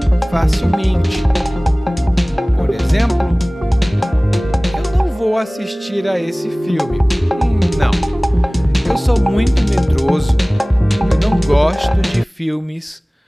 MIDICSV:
0, 0, Header, 1, 6, 480
1, 0, Start_track
1, 0, Tempo, 410959
1, 139, Time_signature, 4, 2, 24, 8
1, 14292, End_track
2, 0, Start_track
2, 0, Title_t, "Synth texture"
2, 0, Program_c, 0, 99
2, 0, Note_on_c, 0, 77, 80
2, 5899, Note_off_c, 0, 77, 0
2, 14292, End_track
3, 0, Start_track
3, 0, Title_t, "Ambient pad"
3, 0, Program_c, 1, 92
3, 0, Note_on_c, 1, 58, 79
3, 0, Note_on_c, 1, 68, 70
3, 0, Note_on_c, 1, 72, 69
3, 0, Note_on_c, 1, 74, 84
3, 119, Note_off_c, 1, 58, 0
3, 119, Note_off_c, 1, 72, 0
3, 119, Note_off_c, 1, 74, 0
3, 139, Note_on_c, 1, 53, 73
3, 139, Note_on_c, 1, 63, 67
3, 139, Note_on_c, 1, 67, 71
3, 2020, Note_off_c, 1, 68, 0
3, 2040, Note_off_c, 1, 53, 0
3, 2040, Note_off_c, 1, 67, 0
3, 2055, Note_on_c, 1, 60, 70
3, 2056, Note_on_c, 1, 48, 75
3, 2056, Note_on_c, 1, 70, 86
3, 3940, Note_off_c, 1, 63, 0
3, 3958, Note_off_c, 1, 48, 0
3, 3958, Note_off_c, 1, 60, 0
3, 3981, Note_on_c, 1, 56, 79
3, 3981, Note_on_c, 1, 67, 68
3, 3981, Note_on_c, 1, 72, 83
3, 5859, Note_off_c, 1, 70, 0
3, 5881, Note_off_c, 1, 56, 0
3, 5881, Note_off_c, 1, 67, 0
3, 5881, Note_off_c, 1, 72, 0
3, 5897, Note_on_c, 1, 68, 67
3, 5897, Note_on_c, 1, 72, 66
3, 5898, Note_on_c, 1, 74, 79
3, 5899, Note_on_c, 1, 58, 74
3, 6848, Note_off_c, 1, 68, 0
3, 6848, Note_off_c, 1, 72, 0
3, 6849, Note_off_c, 1, 58, 0
3, 6849, Note_off_c, 1, 74, 0
3, 6858, Note_on_c, 1, 51, 78
3, 6859, Note_on_c, 1, 62, 70
3, 6859, Note_on_c, 1, 67, 86
3, 6860, Note_on_c, 1, 65, 71
3, 7805, Note_off_c, 1, 67, 0
3, 7809, Note_off_c, 1, 51, 0
3, 7810, Note_off_c, 1, 62, 0
3, 7810, Note_off_c, 1, 65, 0
3, 7818, Note_on_c, 1, 63, 72
3, 7819, Note_on_c, 1, 53, 81
3, 7819, Note_on_c, 1, 67, 72
3, 7820, Note_on_c, 1, 68, 88
3, 9720, Note_off_c, 1, 53, 0
3, 9720, Note_off_c, 1, 67, 0
3, 9720, Note_off_c, 1, 68, 0
3, 9740, Note_on_c, 1, 60, 71
3, 9741, Note_on_c, 1, 48, 82
3, 9741, Note_on_c, 1, 70, 88
3, 11620, Note_off_c, 1, 63, 0
3, 11641, Note_off_c, 1, 48, 0
3, 11641, Note_off_c, 1, 60, 0
3, 11657, Note_on_c, 1, 56, 77
3, 11657, Note_on_c, 1, 67, 73
3, 11658, Note_on_c, 1, 72, 89
3, 13542, Note_off_c, 1, 70, 0
3, 13558, Note_off_c, 1, 67, 0
3, 13559, Note_off_c, 1, 56, 0
3, 13581, Note_on_c, 1, 58, 77
3, 13581, Note_on_c, 1, 68, 72
3, 13583, Note_on_c, 1, 74, 91
3, 14292, Note_off_c, 1, 58, 0
3, 14292, Note_off_c, 1, 68, 0
3, 14292, Note_off_c, 1, 72, 0
3, 14292, Note_off_c, 1, 74, 0
3, 14292, End_track
4, 0, Start_track
4, 0, Title_t, "Synth arpeggio sound"
4, 0, Program_c, 2, 84
4, 138, Note_on_c, 2, 53, 83
4, 178, Note_off_c, 2, 53, 0
4, 379, Note_on_c, 2, 53, 75
4, 444, Note_off_c, 2, 53, 0
4, 499, Note_on_c, 2, 51, 81
4, 597, Note_off_c, 2, 51, 0
4, 740, Note_on_c, 2, 53, 100
4, 838, Note_off_c, 2, 53, 0
4, 978, Note_on_c, 2, 41, 73
4, 1044, Note_off_c, 2, 41, 0
4, 1100, Note_on_c, 2, 53, 83
4, 1165, Note_off_c, 2, 53, 0
4, 1340, Note_on_c, 2, 65, 76
4, 1438, Note_off_c, 2, 65, 0
4, 1579, Note_on_c, 2, 53, 84
4, 1618, Note_off_c, 2, 53, 0
4, 1820, Note_on_c, 2, 53, 75
4, 1885, Note_off_c, 2, 53, 0
4, 1940, Note_on_c, 2, 51, 71
4, 2038, Note_off_c, 2, 51, 0
4, 2180, Note_on_c, 2, 53, 95
4, 2278, Note_off_c, 2, 53, 0
4, 2419, Note_on_c, 2, 41, 77
4, 2484, Note_off_c, 2, 41, 0
4, 2537, Note_on_c, 2, 53, 85
4, 2604, Note_off_c, 2, 53, 0
4, 2778, Note_on_c, 2, 65, 76
4, 2877, Note_off_c, 2, 65, 0
4, 3020, Note_on_c, 2, 53, 80
4, 3059, Note_off_c, 2, 53, 0
4, 3258, Note_on_c, 2, 53, 76
4, 3324, Note_off_c, 2, 53, 0
4, 3378, Note_on_c, 2, 51, 80
4, 3477, Note_off_c, 2, 51, 0
4, 3617, Note_on_c, 2, 53, 106
4, 3716, Note_off_c, 2, 53, 0
4, 3858, Note_on_c, 2, 41, 77
4, 3924, Note_off_c, 2, 41, 0
4, 3979, Note_on_c, 2, 53, 83
4, 4044, Note_off_c, 2, 53, 0
4, 4220, Note_on_c, 2, 65, 74
4, 4318, Note_off_c, 2, 65, 0
4, 4458, Note_on_c, 2, 53, 81
4, 4498, Note_off_c, 2, 53, 0
4, 4697, Note_on_c, 2, 53, 73
4, 4764, Note_off_c, 2, 53, 0
4, 4818, Note_on_c, 2, 51, 71
4, 4917, Note_off_c, 2, 51, 0
4, 5058, Note_on_c, 2, 53, 105
4, 5157, Note_off_c, 2, 53, 0
4, 5298, Note_on_c, 2, 41, 79
4, 5364, Note_off_c, 2, 41, 0
4, 5419, Note_on_c, 2, 53, 90
4, 5484, Note_off_c, 2, 53, 0
4, 5659, Note_on_c, 2, 65, 77
4, 5757, Note_off_c, 2, 65, 0
4, 7819, Note_on_c, 2, 53, 85
4, 7885, Note_off_c, 2, 53, 0
4, 8059, Note_on_c, 2, 65, 78
4, 8157, Note_off_c, 2, 65, 0
4, 8299, Note_on_c, 2, 53, 83
4, 8338, Note_off_c, 2, 53, 0
4, 8540, Note_on_c, 2, 53, 77
4, 8605, Note_off_c, 2, 53, 0
4, 8660, Note_on_c, 2, 51, 74
4, 8758, Note_off_c, 2, 51, 0
4, 8899, Note_on_c, 2, 53, 106
4, 8997, Note_off_c, 2, 53, 0
4, 9138, Note_on_c, 2, 41, 80
4, 9204, Note_off_c, 2, 41, 0
4, 9259, Note_on_c, 2, 53, 85
4, 9325, Note_off_c, 2, 53, 0
4, 9499, Note_on_c, 2, 65, 81
4, 9597, Note_off_c, 2, 65, 0
4, 9738, Note_on_c, 2, 53, 81
4, 9778, Note_off_c, 2, 53, 0
4, 9978, Note_on_c, 2, 53, 80
4, 10044, Note_off_c, 2, 53, 0
4, 10098, Note_on_c, 2, 51, 78
4, 10197, Note_off_c, 2, 51, 0
4, 10339, Note_on_c, 2, 53, 100
4, 10437, Note_off_c, 2, 53, 0
4, 10580, Note_on_c, 2, 41, 74
4, 10645, Note_off_c, 2, 41, 0
4, 10701, Note_on_c, 2, 53, 87
4, 10765, Note_off_c, 2, 53, 0
4, 10941, Note_on_c, 2, 65, 76
4, 11038, Note_off_c, 2, 65, 0
4, 11181, Note_on_c, 2, 53, 86
4, 11219, Note_off_c, 2, 53, 0
4, 11422, Note_on_c, 2, 53, 76
4, 11486, Note_off_c, 2, 53, 0
4, 11541, Note_on_c, 2, 51, 75
4, 11638, Note_off_c, 2, 51, 0
4, 11782, Note_on_c, 2, 53, 101
4, 11878, Note_off_c, 2, 53, 0
4, 12021, Note_on_c, 2, 41, 79
4, 12085, Note_off_c, 2, 41, 0
4, 12143, Note_on_c, 2, 53, 83
4, 12206, Note_off_c, 2, 53, 0
4, 12381, Note_on_c, 2, 65, 77
4, 12478, Note_off_c, 2, 65, 0
4, 12621, Note_on_c, 2, 53, 82
4, 12659, Note_off_c, 2, 53, 0
4, 12860, Note_on_c, 2, 53, 73
4, 12925, Note_off_c, 2, 53, 0
4, 12982, Note_on_c, 2, 51, 84
4, 13079, Note_off_c, 2, 51, 0
4, 13221, Note_on_c, 2, 53, 108
4, 13318, Note_off_c, 2, 53, 0
4, 13460, Note_on_c, 2, 41, 76
4, 13525, Note_off_c, 2, 41, 0
4, 13579, Note_on_c, 2, 53, 86
4, 13645, Note_off_c, 2, 53, 0
4, 13821, Note_on_c, 2, 65, 79
4, 13918, Note_off_c, 2, 65, 0
4, 14059, Note_on_c, 2, 53, 86
4, 14098, Note_off_c, 2, 53, 0
4, 14292, End_track
5, 0, Start_track
5, 0, Title_t, "Analog synth bass"
5, 0, Program_c, 3, 38
5, 18, Note_on_c, 3, 32, 97
5, 106, Note_off_c, 3, 32, 0
5, 378, Note_on_c, 3, 29, 99
5, 686, Note_off_c, 3, 29, 0
5, 738, Note_on_c, 3, 41, 102
5, 826, Note_off_c, 3, 41, 0
5, 1101, Note_on_c, 3, 41, 94
5, 1275, Note_off_c, 3, 41, 0
5, 1340, Note_on_c, 3, 29, 93
5, 2007, Note_off_c, 3, 29, 0
5, 2301, Note_on_c, 3, 36, 95
5, 2608, Note_off_c, 3, 36, 0
5, 2659, Note_on_c, 3, 31, 102
5, 2746, Note_off_c, 3, 31, 0
5, 3021, Note_on_c, 3, 36, 92
5, 3107, Note_off_c, 3, 36, 0
5, 3261, Note_on_c, 3, 36, 99
5, 3808, Note_off_c, 3, 36, 0
5, 3859, Note_on_c, 3, 34, 97
5, 3946, Note_off_c, 3, 34, 0
5, 4220, Note_on_c, 3, 32, 95
5, 4527, Note_off_c, 3, 32, 0
5, 4578, Note_on_c, 3, 44, 101
5, 4666, Note_off_c, 3, 44, 0
5, 4939, Note_on_c, 3, 44, 99
5, 5114, Note_off_c, 3, 44, 0
5, 5180, Note_on_c, 3, 32, 95
5, 5847, Note_off_c, 3, 32, 0
5, 8061, Note_on_c, 3, 29, 99
5, 8368, Note_off_c, 3, 29, 0
5, 8420, Note_on_c, 3, 41, 102
5, 8507, Note_off_c, 3, 41, 0
5, 8779, Note_on_c, 3, 41, 99
5, 8954, Note_off_c, 3, 41, 0
5, 9019, Note_on_c, 3, 29, 92
5, 9687, Note_off_c, 3, 29, 0
5, 9979, Note_on_c, 3, 36, 96
5, 10287, Note_off_c, 3, 36, 0
5, 10340, Note_on_c, 3, 31, 102
5, 10427, Note_off_c, 3, 31, 0
5, 10697, Note_on_c, 3, 36, 88
5, 10786, Note_off_c, 3, 36, 0
5, 10940, Note_on_c, 3, 36, 108
5, 11487, Note_off_c, 3, 36, 0
5, 11540, Note_on_c, 3, 34, 100
5, 11627, Note_off_c, 3, 34, 0
5, 11901, Note_on_c, 3, 32, 97
5, 12208, Note_off_c, 3, 32, 0
5, 12261, Note_on_c, 3, 44, 106
5, 12348, Note_off_c, 3, 44, 0
5, 12620, Note_on_c, 3, 44, 96
5, 12795, Note_off_c, 3, 44, 0
5, 12859, Note_on_c, 3, 32, 96
5, 13527, Note_off_c, 3, 32, 0
5, 13820, Note_on_c, 3, 34, 96
5, 14127, Note_off_c, 3, 34, 0
5, 14179, Note_on_c, 3, 46, 101
5, 14267, Note_off_c, 3, 46, 0
5, 14292, End_track
6, 0, Start_track
6, 0, Title_t, "Drums"
6, 18, Note_on_c, 9, 42, 53
6, 78, Note_on_c, 9, 36, 124
6, 135, Note_off_c, 9, 42, 0
6, 195, Note_off_c, 9, 36, 0
6, 258, Note_on_c, 9, 42, 74
6, 258, Note_on_c, 9, 56, 84
6, 375, Note_off_c, 9, 42, 0
6, 375, Note_off_c, 9, 56, 0
6, 497, Note_on_c, 9, 60, 35
6, 498, Note_on_c, 9, 36, 108
6, 614, Note_off_c, 9, 60, 0
6, 615, Note_off_c, 9, 36, 0
6, 618, Note_on_c, 9, 38, 114
6, 618, Note_on_c, 9, 42, 87
6, 735, Note_off_c, 9, 38, 0
6, 735, Note_off_c, 9, 42, 0
6, 858, Note_on_c, 9, 56, 90
6, 858, Note_on_c, 9, 60, 76
6, 975, Note_off_c, 9, 56, 0
6, 975, Note_off_c, 9, 60, 0
6, 978, Note_on_c, 9, 36, 99
6, 979, Note_on_c, 9, 42, 48
6, 1095, Note_off_c, 9, 36, 0
6, 1095, Note_off_c, 9, 42, 0
6, 1220, Note_on_c, 9, 38, 57
6, 1299, Note_off_c, 9, 38, 0
6, 1299, Note_on_c, 9, 38, 48
6, 1340, Note_on_c, 9, 42, 78
6, 1381, Note_off_c, 9, 38, 0
6, 1381, Note_on_c, 9, 38, 38
6, 1456, Note_off_c, 9, 42, 0
6, 1458, Note_on_c, 9, 36, 111
6, 1460, Note_on_c, 9, 56, 41
6, 1497, Note_off_c, 9, 38, 0
6, 1520, Note_off_c, 9, 56, 0
6, 1520, Note_on_c, 9, 56, 56
6, 1575, Note_off_c, 9, 36, 0
6, 1581, Note_off_c, 9, 56, 0
6, 1581, Note_on_c, 9, 38, 113
6, 1581, Note_on_c, 9, 56, 62
6, 1640, Note_off_c, 9, 56, 0
6, 1640, Note_on_c, 9, 56, 75
6, 1698, Note_off_c, 9, 38, 0
6, 1700, Note_on_c, 9, 42, 87
6, 1700, Note_on_c, 9, 60, 59
6, 1757, Note_off_c, 9, 56, 0
6, 1817, Note_off_c, 9, 42, 0
6, 1817, Note_off_c, 9, 60, 0
6, 1939, Note_on_c, 9, 36, 122
6, 1940, Note_on_c, 9, 42, 77
6, 1940, Note_on_c, 9, 60, 78
6, 2056, Note_off_c, 9, 36, 0
6, 2057, Note_off_c, 9, 42, 0
6, 2057, Note_off_c, 9, 60, 0
6, 2179, Note_on_c, 9, 56, 83
6, 2296, Note_off_c, 9, 56, 0
6, 2300, Note_on_c, 9, 42, 85
6, 2417, Note_off_c, 9, 42, 0
6, 2419, Note_on_c, 9, 36, 98
6, 2421, Note_on_c, 9, 60, 37
6, 2536, Note_off_c, 9, 36, 0
6, 2538, Note_off_c, 9, 60, 0
6, 2539, Note_on_c, 9, 38, 111
6, 2656, Note_off_c, 9, 38, 0
6, 2660, Note_on_c, 9, 42, 46
6, 2777, Note_off_c, 9, 42, 0
6, 2781, Note_on_c, 9, 56, 93
6, 2781, Note_on_c, 9, 60, 77
6, 2897, Note_off_c, 9, 56, 0
6, 2897, Note_off_c, 9, 60, 0
6, 2899, Note_on_c, 9, 36, 111
6, 3016, Note_off_c, 9, 36, 0
6, 3140, Note_on_c, 9, 60, 75
6, 3257, Note_off_c, 9, 60, 0
6, 3260, Note_on_c, 9, 38, 60
6, 3377, Note_off_c, 9, 38, 0
6, 3379, Note_on_c, 9, 36, 111
6, 3379, Note_on_c, 9, 42, 92
6, 3496, Note_off_c, 9, 36, 0
6, 3496, Note_off_c, 9, 42, 0
6, 3499, Note_on_c, 9, 38, 108
6, 3616, Note_off_c, 9, 38, 0
6, 3618, Note_on_c, 9, 42, 76
6, 3735, Note_off_c, 9, 42, 0
6, 3739, Note_on_c, 9, 56, 84
6, 3855, Note_off_c, 9, 56, 0
6, 3859, Note_on_c, 9, 36, 104
6, 3976, Note_off_c, 9, 36, 0
6, 3978, Note_on_c, 9, 42, 88
6, 4095, Note_off_c, 9, 42, 0
6, 4339, Note_on_c, 9, 36, 113
6, 4340, Note_on_c, 9, 42, 54
6, 4340, Note_on_c, 9, 60, 38
6, 4456, Note_off_c, 9, 36, 0
6, 4457, Note_off_c, 9, 42, 0
6, 4457, Note_off_c, 9, 60, 0
6, 4458, Note_on_c, 9, 38, 113
6, 4575, Note_off_c, 9, 38, 0
6, 4700, Note_on_c, 9, 42, 75
6, 4700, Note_on_c, 9, 56, 98
6, 4816, Note_off_c, 9, 42, 0
6, 4816, Note_off_c, 9, 56, 0
6, 4819, Note_on_c, 9, 36, 110
6, 4936, Note_off_c, 9, 36, 0
6, 5059, Note_on_c, 9, 38, 59
6, 5059, Note_on_c, 9, 42, 88
6, 5176, Note_off_c, 9, 38, 0
6, 5176, Note_off_c, 9, 42, 0
6, 5299, Note_on_c, 9, 36, 97
6, 5300, Note_on_c, 9, 42, 78
6, 5300, Note_on_c, 9, 56, 96
6, 5416, Note_off_c, 9, 36, 0
6, 5417, Note_off_c, 9, 42, 0
6, 5417, Note_off_c, 9, 56, 0
6, 5420, Note_on_c, 9, 38, 113
6, 5537, Note_off_c, 9, 38, 0
6, 5539, Note_on_c, 9, 60, 64
6, 5655, Note_off_c, 9, 60, 0
6, 5658, Note_on_c, 9, 42, 90
6, 5775, Note_off_c, 9, 42, 0
6, 5779, Note_on_c, 9, 36, 120
6, 5839, Note_on_c, 9, 60, 81
6, 5896, Note_off_c, 9, 36, 0
6, 5956, Note_off_c, 9, 60, 0
6, 7938, Note_on_c, 9, 42, 82
6, 7938, Note_on_c, 9, 56, 81
6, 8055, Note_off_c, 9, 42, 0
6, 8055, Note_off_c, 9, 56, 0
6, 8179, Note_on_c, 9, 36, 113
6, 8179, Note_on_c, 9, 60, 39
6, 8296, Note_off_c, 9, 36, 0
6, 8296, Note_off_c, 9, 60, 0
6, 8299, Note_on_c, 9, 38, 119
6, 8299, Note_on_c, 9, 42, 97
6, 8416, Note_off_c, 9, 38, 0
6, 8416, Note_off_c, 9, 42, 0
6, 8539, Note_on_c, 9, 56, 95
6, 8656, Note_off_c, 9, 56, 0
6, 8659, Note_on_c, 9, 36, 99
6, 8660, Note_on_c, 9, 42, 56
6, 8660, Note_on_c, 9, 60, 83
6, 8776, Note_off_c, 9, 36, 0
6, 8776, Note_off_c, 9, 42, 0
6, 8776, Note_off_c, 9, 60, 0
6, 8899, Note_on_c, 9, 38, 65
6, 9016, Note_off_c, 9, 38, 0
6, 9021, Note_on_c, 9, 42, 83
6, 9138, Note_off_c, 9, 42, 0
6, 9139, Note_on_c, 9, 36, 114
6, 9139, Note_on_c, 9, 56, 94
6, 9256, Note_off_c, 9, 36, 0
6, 9256, Note_off_c, 9, 56, 0
6, 9258, Note_on_c, 9, 38, 124
6, 9375, Note_off_c, 9, 38, 0
6, 9379, Note_on_c, 9, 42, 99
6, 9379, Note_on_c, 9, 60, 66
6, 9496, Note_off_c, 9, 42, 0
6, 9496, Note_off_c, 9, 60, 0
6, 9618, Note_on_c, 9, 42, 84
6, 9618, Note_on_c, 9, 60, 85
6, 9619, Note_on_c, 9, 36, 56
6, 9699, Note_off_c, 9, 36, 0
6, 9699, Note_on_c, 9, 36, 76
6, 9735, Note_off_c, 9, 42, 0
6, 9735, Note_off_c, 9, 60, 0
6, 9779, Note_off_c, 9, 36, 0
6, 9779, Note_on_c, 9, 36, 96
6, 9858, Note_on_c, 9, 56, 82
6, 9896, Note_off_c, 9, 36, 0
6, 9975, Note_off_c, 9, 56, 0
6, 9979, Note_on_c, 9, 42, 94
6, 10095, Note_off_c, 9, 42, 0
6, 10099, Note_on_c, 9, 36, 106
6, 10216, Note_off_c, 9, 36, 0
6, 10218, Note_on_c, 9, 38, 127
6, 10335, Note_off_c, 9, 38, 0
6, 10338, Note_on_c, 9, 42, 55
6, 10398, Note_on_c, 9, 56, 90
6, 10455, Note_off_c, 9, 42, 0
6, 10458, Note_on_c, 9, 60, 81
6, 10515, Note_off_c, 9, 56, 0
6, 10575, Note_off_c, 9, 60, 0
6, 10580, Note_on_c, 9, 36, 116
6, 10696, Note_off_c, 9, 36, 0
6, 10698, Note_on_c, 9, 42, 79
6, 10815, Note_off_c, 9, 42, 0
6, 10818, Note_on_c, 9, 60, 84
6, 10935, Note_off_c, 9, 60, 0
6, 11058, Note_on_c, 9, 42, 100
6, 11060, Note_on_c, 9, 36, 125
6, 11175, Note_off_c, 9, 42, 0
6, 11177, Note_off_c, 9, 36, 0
6, 11179, Note_on_c, 9, 38, 122
6, 11296, Note_off_c, 9, 38, 0
6, 11300, Note_on_c, 9, 42, 82
6, 11359, Note_off_c, 9, 42, 0
6, 11359, Note_on_c, 9, 42, 67
6, 11419, Note_off_c, 9, 42, 0
6, 11419, Note_on_c, 9, 42, 55
6, 11419, Note_on_c, 9, 56, 83
6, 11480, Note_off_c, 9, 42, 0
6, 11480, Note_on_c, 9, 42, 46
6, 11535, Note_off_c, 9, 56, 0
6, 11540, Note_on_c, 9, 36, 106
6, 11570, Note_off_c, 9, 36, 0
6, 11570, Note_on_c, 9, 36, 88
6, 11597, Note_off_c, 9, 42, 0
6, 11600, Note_off_c, 9, 36, 0
6, 11600, Note_on_c, 9, 36, 73
6, 11630, Note_off_c, 9, 36, 0
6, 11630, Note_on_c, 9, 36, 58
6, 11660, Note_off_c, 9, 36, 0
6, 11660, Note_on_c, 9, 36, 49
6, 11660, Note_on_c, 9, 42, 98
6, 11690, Note_off_c, 9, 36, 0
6, 11690, Note_on_c, 9, 36, 38
6, 11720, Note_off_c, 9, 36, 0
6, 11720, Note_on_c, 9, 36, 32
6, 11750, Note_off_c, 9, 36, 0
6, 11750, Note_on_c, 9, 36, 27
6, 11776, Note_off_c, 9, 42, 0
6, 11778, Note_on_c, 9, 56, 83
6, 11867, Note_off_c, 9, 36, 0
6, 11895, Note_off_c, 9, 56, 0
6, 12019, Note_on_c, 9, 42, 55
6, 12019, Note_on_c, 9, 60, 36
6, 12020, Note_on_c, 9, 36, 120
6, 12136, Note_off_c, 9, 42, 0
6, 12136, Note_off_c, 9, 60, 0
6, 12137, Note_off_c, 9, 36, 0
6, 12139, Note_on_c, 9, 38, 127
6, 12256, Note_off_c, 9, 38, 0
6, 12380, Note_on_c, 9, 42, 81
6, 12380, Note_on_c, 9, 56, 88
6, 12380, Note_on_c, 9, 60, 77
6, 12497, Note_off_c, 9, 42, 0
6, 12497, Note_off_c, 9, 56, 0
6, 12497, Note_off_c, 9, 60, 0
6, 12500, Note_on_c, 9, 36, 122
6, 12617, Note_off_c, 9, 36, 0
6, 12739, Note_on_c, 9, 38, 69
6, 12739, Note_on_c, 9, 42, 99
6, 12856, Note_off_c, 9, 38, 0
6, 12856, Note_off_c, 9, 42, 0
6, 12858, Note_on_c, 9, 60, 61
6, 12975, Note_off_c, 9, 60, 0
6, 12980, Note_on_c, 9, 36, 110
6, 12980, Note_on_c, 9, 42, 81
6, 12980, Note_on_c, 9, 56, 94
6, 13097, Note_off_c, 9, 36, 0
6, 13097, Note_off_c, 9, 42, 0
6, 13097, Note_off_c, 9, 56, 0
6, 13099, Note_on_c, 9, 38, 121
6, 13216, Note_off_c, 9, 38, 0
6, 13221, Note_on_c, 9, 60, 63
6, 13338, Note_off_c, 9, 60, 0
6, 13341, Note_on_c, 9, 42, 98
6, 13458, Note_off_c, 9, 42, 0
6, 13460, Note_on_c, 9, 36, 127
6, 13461, Note_on_c, 9, 60, 81
6, 13577, Note_off_c, 9, 36, 0
6, 13578, Note_off_c, 9, 60, 0
6, 13702, Note_on_c, 9, 42, 53
6, 13702, Note_on_c, 9, 56, 36
6, 13732, Note_off_c, 9, 56, 0
6, 13732, Note_on_c, 9, 56, 42
6, 13762, Note_off_c, 9, 56, 0
6, 13762, Note_on_c, 9, 56, 46
6, 13792, Note_off_c, 9, 56, 0
6, 13792, Note_on_c, 9, 56, 53
6, 13818, Note_off_c, 9, 42, 0
6, 13822, Note_off_c, 9, 56, 0
6, 13822, Note_on_c, 9, 56, 59
6, 13853, Note_off_c, 9, 56, 0
6, 13853, Note_on_c, 9, 56, 63
6, 13882, Note_off_c, 9, 56, 0
6, 13882, Note_on_c, 9, 56, 67
6, 13912, Note_off_c, 9, 56, 0
6, 13912, Note_on_c, 9, 56, 71
6, 13940, Note_on_c, 9, 36, 125
6, 14029, Note_off_c, 9, 56, 0
6, 14057, Note_off_c, 9, 36, 0
6, 14062, Note_on_c, 9, 38, 127
6, 14179, Note_off_c, 9, 38, 0
6, 14182, Note_on_c, 9, 42, 80
6, 14292, Note_off_c, 9, 42, 0
6, 14292, End_track
0, 0, End_of_file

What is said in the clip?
facilmente. Por exemplo, eu não vou assistir a esse filme. Hum, não. Eu sou muito medroso. Eu não gosto de filmes